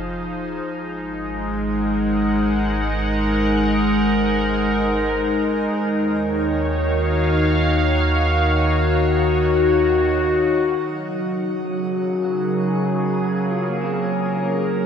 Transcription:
Already playing: F1 F3 D#4 G#4 C5 F5
0.64 G#1 G#3
1.04 A#4
1.40 F#5
5.73 D#2 D#3
5.96 C#5
6.55 F5
6.65 F#4
10.81 F#3
10.99 C#3
11.80 G#4 A#4
12.24 F#4
13.51 F4
13.69 A#3
13.81 C4
14.44 A#3

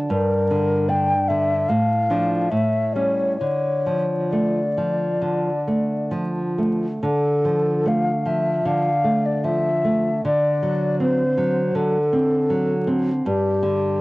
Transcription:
Already playing: D4
0.10 G2 A#4
0.50 D3
0.89 D4 G5
1.28 D3 E5
1.69 A2 F5
2.10 F3 D4
2.50 A2 E5
2.93 G3 C#4 C#5
3.38 D3 C#5
3.86 F3
4.31 A3 D5
4.77 F3
5.21 D3
5.67 A3
6.11 F3
6.58 A3
7.03 D3 A4
7.45 F3
7.85 A3 F5
8.25 F3 E5
8.65 D3 F5
9.04 A3
9.26 D5
9.44 F3 E5
9.84 A3
10.25 D3 D5
10.63 F#3
11.00 C4 C5
11.37 F#3
11.74 D3 A4
12.13 C4
12.50 F#3
12.87 C4
13.25 G2 G4
13.63 D3

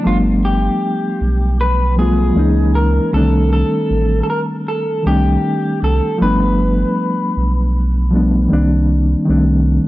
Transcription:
0.03 G1 F3 G3 A3 B3
0.07 D4 F4
0.45 G4
1.21 B1
1.61 B4
1.96 F3 G3 A3 G#4
2.00 B3 F4
2.33 C#2 E3 G#3 A#3 C#4
2.39 D#4
2.75 A#4
3.11 C2 D3 G3 A3 C4 A4
3.17 D#3 D4
3.53 A4
3.90 A1
4.23 A4
4.30 A#4
4.68 A4
5.03 C2 D#3 G3 A3
5.07 C4 D4 G4
5.82 C2 A4
6.18 G1 F3 G3 A3
6.22 B3 D4 B4
7.37 B1
8.10 F3 G3 A3
8.14 B3 D4
8.48 C2 D#3 G3 A#3
8.52 C4 D4
9.25 C2 D#3 G3 A3
9.29 C4 D4

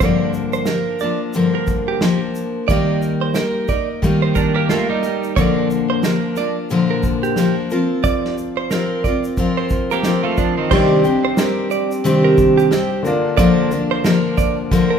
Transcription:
0.00 G2 D3 F3 A#3 D4 A#4 D5, kick, shaker
0.34 shaker
0.53 C5, shaker
0.65 F3 A#3 A#4, snare, shaker
0.70 D4 A#4
0.99 A#3 D4 A#4 D5, shaker
1.04 F3
1.33 G2 D3 F3 A#3 D4 A#4, shaker
1.55 A#4
1.67 kick, shaker
1.88 G4
2.01 F3 A#3 D4 A#4, snare, shaker
2.35 shaker
2.68 D#3 G3 A#3 D#4 A#4 D5, kick, shaker
3.02 shaker
3.21 C5
3.34 G3 A#3 A#4, snare, shaker
3.39 D#4 A#4
3.68 A#3 D#4 A#4 D5, kick, shaker
4.02 D#3 G3 A#3 D#4 A#4, kick, shaker
4.22 C5
4.35 D4 A#4, kick, shaker
4.54 A#3 G4 A#4
4.69 G3 A3 A#3 D#4 F4 A#4, snare, shaker
4.89 G3 D#4
5.03 A#3 D#4 A#4, shaker
5.24 shaker
5.36 A#2 D3 F3 A#3 D4 A#4 D5, kick, shaker
5.71 shaker
5.90 C5
6.02 F3 A#3 D4 A#4, snare, shaker
6.36 F3 A#3 D4 A#4 D5, shaker
6.70 A#2 D3 F3 A#3 D4 A#4, shaker
6.91 A#4
7.03 kick, shaker
7.23 G4, shaker
7.36 F3 A#3 D4 A#4, snare, shaker
7.71 F3 C4 F4 A#4, shaker
8.04 D5, kick, shaker
8.25 snare
8.38 shaker
8.57 C5
8.71 F3 C4 F4 A#4, snare, shaker
9.04 C4 F4 A#4 D5, kick, shaker
9.24 shaker
9.37 F3 C4 F4 A#4, kick, shaker
9.57 C5
9.70 kick, shaker
9.91 A#3 G4 A#4, shaker
10.03 F3 C4 F4, snare, shaker
10.07 A#4
10.23 A3 F4
10.37 F3 D4, kick, shaker
10.57 D#3 C4
10.70 C3 D#3 G3 C4 D4 D#4 G4 D5, kick, crash
11.04 G3 C4 D4 G4, shaker
11.25 C5
11.37 G3 C4 D4 G4 A#4, snare, shaker
11.71 D5, shaker
11.91 shaker
12.04 C3 D#3 G3 C4 D4 G4, shaker
12.24 A#4
12.38 kick, shaker
12.57 G4, shaker
12.71 G3 C4 D4 G4, snare, shaker
13.03 D3 A#3 D4 F4 A#4, shaker
13.07 A#3 D5
13.37 D3 F3 A#3 D4 A#4 D5, kick, shaker
13.71 A#3 D4 A#4, shaker
13.91 C5
14.04 F3 A#3 D4 A#4, snare, shaker
14.38 D5, kick, shaker
14.71 D3 F3 A#3 D4 A#4, kick, shaker
14.90 A#4

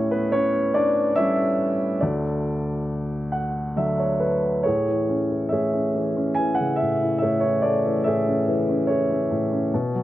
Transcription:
Already playing: A2 C#4 E4 G4 C#5
0.11 B3 B4
0.32 C#4 C#5
0.74 D4 D5
1.16 G3 A3 C#4 E4 C#5 E5
2.00 D2 D4 F#4 A4 D5
3.32 F#5
3.76 D3 F#3 D4 E5
3.99 C#5
4.20 B4
4.63 A2 E4 G#4 C#5
4.88 E3
5.09 C#4
5.31 E3
5.49 A2 G#4 C#5 E5
5.73 C#4
5.95 E3
6.17 C#4
6.35 G#5
6.39 E3
6.55 F#5
6.60 C#3
6.76 E5
6.82 A2
7.03 E4
7.18 G#4 C#5 E5
7.24 A2
7.40 E3 C#5
7.62 A3 D5
7.86 E3
8.04 A2 G#4 C#5 E5
8.27 C#4
8.48 E3
8.69 C#4
8.87 E3 E4 G#4 C#5
9.11 C#4
9.31 A2
9.53 C#4
9.74 B2
9.95 F#3

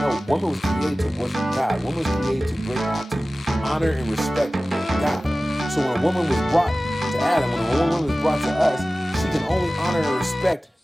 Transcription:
Already playing: D2 D4 F#4 A4
0.10 short guiro
0.28 F#2, cowbell, low conga, long guiro
0.63 F#2 D4 F#4 A4, bombo low, bombo rim, cowbell, high conga, low conga, short guiro
0.81 short guiro
0.99 G1, bombo low, cowbell, long guiro
1.34 D4 G4 B4, bombo rim, cowbell, high conga, short guiro
1.52 short guiro
1.70 B1, bombo rim, cowbell, low conga, long guiro
2.05 B1 D4 G4 B4, bombo low, bombo rim, cowbell, high conga, short guiro
2.23 short guiro
2.41 A1, bombo low, cowbell, long guiro
2.59 high conga
2.75 C#4 E4 A4, bombo rim, cowbell, high conga, short guiro
2.94 short guiro
3.12 C#2, bombo rim, cowbell, low conga, long guiro
3.47 C#2 C#4 E4 A4, bombo low, bombo rim, cowbell, high conga, low conga, low timbale, short guiro
3.65 short guiro
3.83 D2, bombo low, cowbell, low conga, long guiro
4.00 high conga
4.18 D4 F#4 A4, bombo rim, cowbell, high conga, high timbale, short guiro
4.36 high timbale, short guiro
4.54 F#2, bombo rim, cowbell, low conga, low timbale, long guiro
4.71 E4, low timbale
4.89 F#2 D4 F#4 A4, bombo low, bombo rim, cowbell, high conga, low timbale, short guiro
5.06 low timbale, short guiro
5.24 D2 D4, bombo low, long guiro
5.42 high conga
5.59 D4 F#4 A4, bombo rim, high conga, short guiro
5.77 D4 F#4 A4, short guiro
5.96 F#2 F#4, bombo rim, low conga, long guiro
6.30 A1 D4 F#4 A4, bombo low, bombo rim, high conga, low conga, short guiro
6.49 short guiro
6.66 G1 B4, bombo low, long guiro
6.85 high conga
7.01 B3 D4 G4, bombo rim, high conga, short guiro
7.19 B3 D4 G4, short guiro
7.37 B1, bombo rim, low conga, long guiro
7.56 E4
7.72 D2 B3 D4 G4, bombo low, bombo rim, high conga, low conga, short guiro
7.91 short guiro
8.08 D2 D4, bombo low, low conga, long guiro
8.26 high conga
8.43 A3 D4 F#4, bombo rim, high conga, short guiro
8.61 A3 D4 F#4, short guiro
8.79 F#2 F#4, low conga, long guiro
9.14 A1 A3 D4 F#4 A4, bombo low, bombo rim, high conga, low conga, short guiro
9.32 short guiro
9.49 G1 B4, bombo low, long guiro
9.85 B3 D4 G4, bombo rim, high conga, short guiro
10.02 B3 D4 G4, short guiro
10.21 B1, bombo rim, low conga, long guiro

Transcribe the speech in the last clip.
No, woman was created to worship God. Woman was created to bring out, to honor and respect God. God. So when a woman was brought to Adam, when a woman was brought to us, she can only honor and respect